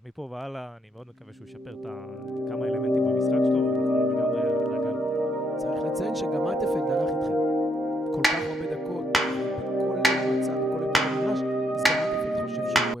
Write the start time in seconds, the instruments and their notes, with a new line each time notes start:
0.58 ambient pad C4
0.78 ambient pad G4
0.99 ambient pad A#4 D5
1.47 ambient pad D#5
4.19 ambient pad D#4
4.59 ambient pad G5
4.67 ambient pad C5
4.91 ambient pad F5
7.80 ambient pad C4
7.88 ambient pad G4 D5
8.12 ambient pad D#5
8.25 finger snap
9.15 finger snap
10.05 finger snap
10.95 finger snap
11.40 ambient pad A#3
11.57 ambient pad G#4 C5
11.63 ambient pad F4
11.85 finger snap
12.76 finger snap